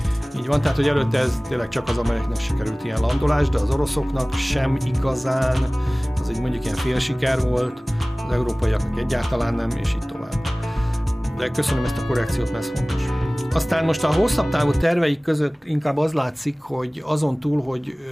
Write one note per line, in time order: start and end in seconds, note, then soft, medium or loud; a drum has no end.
0.00 0.25 E3 medium
0.00 0.83 A3 medium
0.00 open hi-hat soft
0.05 0.18 A1 medium
0.05 0.25 A2 medium
0.05 kick loud
0.05 open hi-hat soft
0.05 shaker soft
0.10 open hi-hat soft
0.15 open hi-hat soft
0.22 0.41 C#3 medium
0.22 shaker soft
0.25 shaker soft
0.31 shaker soft
0.35 0.65 A2 medium
0.35 shaker soft
0.42 shaker soft
0.46 shaker soft
0.53 0.92 A1 medium
0.53 1.17 E3 medium
0.53 mid tom medium
0.53 open hi-hat soft
0.53 shaker medium
0.66 0.95 A2 medium
0.66 kick loud
0.66 clap loud
0.66 open hi-hat soft
0.66 shaker soft
0.83 1.74 A3 loud
0.83 shaker soft
0.96 1.44 A1 medium
0.96 1.17 A2 medium
0.96 mid tom medium
1.07 mid tom medium
1.13 1.32 C#3 medium
1.13 open hi-hat soft
1.13 shaker soft
1.17 mid tom soft
1.17 shaker soft
1.21 open hi-hat soft
1.21 shaker soft
1.23 shaker soft
1.26 1.57 A2 medium
1.26 kick loud
1.26 open hi-hat soft
1.26 shaker soft
1.28 shaker medium
1.36 open hi-hat soft
1.44 1.84 E1 loud
1.44 2.09 E3 medium
1.44 shaker soft
1.58 1.87 A2 medium
1.75 3.75 A3 medium
1.75 shaker medium
1.88 2.09 A2 medium
1.88 kick loud
1.88 clap loud
1.88 open hi-hat soft
1.88 shaker medium
2.05 2.45 A1 medium
2.05 2.24 C#3 medium
2.05 clap soft
2.05 shaker soft
2.19 2.55 A2 medium
2.36 2.55 E3 medium
2.36 open hi-hat soft
2.36 shaker medium
2.49 2.63 B1 medium
2.49 2.79 F#2 medium
2.49 kick loud
2.49 open hi-hat soft
2.49 shaker soft
2.66 3.57 D3 medium
2.66 shaker soft
2.80 3.09 F#2 medium
2.97 3.36 B1 medium
2.97 3.62 F#3 medium
2.97 mid tom soft
2.97 open hi-hat soft
2.97 shaker medium
3.10 3.40 F#2 medium
3.10 kick loud
3.10 clap loud
3.10 open hi-hat soft
3.10 shaker medium
3.27 4.19 B3 medium
3.27 shaker soft
3.41 3.89 B1 medium
3.41 3.71 F#2 medium
3.41 mid tom medium
3.58 4.49 D3 medium
3.58 open hi-hat soft
3.58 shaker medium
3.72 4.01 F#2 medium
3.72 kick loud
3.72 open hi-hat soft
3.72 shaker medium
3.89 4.28 F#1 medium
3.89 4.54 F#3 medium
3.89 shaker soft
4.02 4.32 F#2 medium
4.20 5.72 B3 medium
4.20 open hi-hat soft
4.20 shaker medium
4.33 4.63 F#2 medium
4.33 kick loud
4.33 clap medium
4.33 open hi-hat soft
4.33 shaker medium
4.50 4.90 B1 medium
4.50 5.10 D3 medium
4.50 shaker soft
4.64 4.94 F#2 medium
4.81 5.15 F#3 medium
4.81 mid tom medium
4.81 open hi-hat soft
4.81 shaker medium
4.95 5.08 B1 medium
4.95 5.24 F#2 medium
4.95 kick loud
4.95 open hi-hat soft
4.95 shaker soft
5.12 6.02 D3 medium
5.12 shaker soft
5.15 shaker soft
5.21 shaker soft
5.25 5.55 F#2 medium
5.25 shaker soft
5.31 shaker soft
5.35 shaker soft
5.42 5.81 B1 medium
5.42 6.07 F#3 medium
5.42 mid tom medium
5.42 open hi-hat medium
5.42 shaker medium
5.46 shaker soft
5.51 shaker soft
5.56 5.85 F#2 medium
5.56 kick loud
5.56 clap medium
5.56 open hi-hat soft
5.56 shaker medium
5.62 shaker soft
5.66 shaker soft
5.73 6.78 B3 medium
5.73 shaker soft
5.86 6.34 B1 medium
5.86 6.15 F#2 medium
5.86 mid tom medium
6.03 6.46 D3 medium
6.03 open hi-hat soft
6.03 shaker medium
6.16 6.63 F#2 medium
6.16 kick loud
6.16 open hi-hat soft
6.16 shaker medium
6.34 6.73 F#1 medium
6.34 6.53 F#3 medium
6.34 shaker soft
6.47 7.14 D3 medium
6.65 7.14 F#2 medium
6.65 open hi-hat soft
6.65 shaker medium
6.68 shaker soft
6.74 shaker soft
6.78 8.65 B3 medium
6.78 kick loud
6.78 clap medium
6.78 open hi-hat soft
6.78 shaker medium
6.89 shaker soft
6.95 7.35 B1 medium
6.95 8.42 F#4 medium
6.95 clap soft
6.95 shaker soft
7.09 7.29 B2 medium
7.26 7.45 F#2 medium
7.26 open hi-hat soft
7.26 shaker medium
7.29 shaker soft
7.34 shaker soft
7.36 shaker soft
7.38 7.53 A1 medium
7.38 7.60 A2 medium
7.38 kick medium
7.38 open hi-hat soft
7.38 shaker soft
7.40 shaker soft
7.56 7.75 C#3 medium
7.56 shaker soft
7.70 8.00 A2 medium
7.87 8.27 A1 medium
7.87 8.78 E3 medium
7.87 mid tom medium
7.87 open hi-hat soft
7.87 shaker medium
8.01 8.30 A2 medium
8.01 kick loud
8.01 clap medium
8.01 open hi-hat soft
8.01 shaker medium
8.18 9.10 A3 loud
8.18 shaker soft
8.31 8.81 A1 medium
8.31 8.47 A2 medium
8.31 mid tom medium
8.48 8.61 A2 medium
8.48 open hi-hat soft
8.48 shaker medium
8.62 8.92 A2 medium
8.62 kick loud
8.62 open hi-hat soft
8.62 shaker medium
8.79 9.19 E1 medium
8.79 9.44 E3 medium
8.79 shaker soft
8.93 9.22 A2 medium
9.10 10.62 A3 medium
9.10 open hi-hat soft
9.10 shaker medium
9.23 9.44 A2 medium
9.23 kick medium
9.23 clap medium
9.23 open hi-hat soft
9.23 shaker medium
9.40 9.80 A1 medium
9.40 9.59 C#3 medium
9.40 shaker soft
9.54 9.83 A2 medium
9.71 10.05 E3 medium
9.71 open hi-hat soft
9.71 shaker medium
9.85 9.98 A1 medium
9.85 10.05 A2 medium
9.85 kick medium
9.85 open hi-hat soft
9.85 shaker soft
10.02 10.20 C#3 medium
10.02 shaker soft
10.15 10.45 A2 medium
10.32 10.72 A1 medium
10.32 11.23 E3 medium
10.32 mid tom medium
10.32 open hi-hat medium
10.32 shaker medium
10.46 10.75 A2 medium
10.46 kick medium
10.46 clap medium
10.46 open hi-hat soft
10.46 shaker medium
10.63 11.54 A3 loud
10.63 shaker soft
10.76 11.25 A1 medium
10.76 10.92 A2 medium
10.76 mid tom medium
10.93 11.05 A2 medium
10.93 open hi-hat soft
10.93 shaker soft
11.07 11.36 A2 medium
11.07 kick medium
11.07 open hi-hat soft
11.07 shaker soft
11.24 11.63 E1 medium
11.24 11.89 E3 medium
11.24 shaker soft
11.37 11.67 A2 medium
11.54 13.54 A3 medium
11.54 open hi-hat medium
11.54 shaker medium
11.68 11.89 A2 medium
11.68 12.30 C#5 loud
11.68 kick medium
11.68 clap medium
11.68 open hi-hat soft
11.68 shaker medium
11.85 12.24 A1 loud
11.85 12.04 C#3 medium
11.85 clap soft
11.99 12.34 A2 medium
11.99 shaker soft
12.15 12.34 E3 medium
12.15 open hi-hat soft
12.29 12.43 B1 medium
12.29 12.60 F#2 medium
12.29 12.92 B4 loud
12.29 kick medium
12.29 open hi-hat soft
12.29 shaker soft
12.46 14.29 D3 medium
12.46 shaker soft
12.61 12.90 F#2 medium
12.76 13.16 B1 loud
12.76 13.68 F#3 medium
12.76 mid tom medium
12.76 open hi-hat soft
12.76 shaker medium
12.90 13.20 F#2 medium
12.90 13.53 A4 medium
12.90 kick loud
12.90 clap loud
12.90 open hi-hat soft
12.90 shaker medium
13.07 13.99 B3 loud
13.07 shaker soft
13.21 13.68 B1 medium
13.21 13.37 F#2 medium
13.21 mid tom medium
13.38 13.50 F#2 medium
13.38 open hi-hat soft
13.38 shaker medium
13.51 13.81 F#2 medium
13.51 14.82 B4 loud
13.51 kick loud
13.51 open hi-hat soft
13.51 shaker soft
13.68 14.08 F#1 medium
13.68 14.33 F#3 medium
13.68 shaker soft
13.82 14.12 F#2 medium
13.99 14.82 B3 medium
13.99 open hi-hat medium
13.99 shaker medium
14.13 14.42 F#2 medium
14.13 kick medium
14.13 clap loud
14.13 open hi-hat soft
14.13 shaker medium
14.30 14.69 B1 medium
14.30 14.82 D3 medium
14.30 shaker soft
14.43 14.73 F#2 medium
14.60 14.82 F#3 medium
14.60 mid tom medium
14.60 open hi-hat medium
14.60 shaker medium
14.74 14.82 B1 medium
14.74 14.82 F#2 medium
14.74 kick medium
14.74 open hi-hat soft
14.74 shaker soft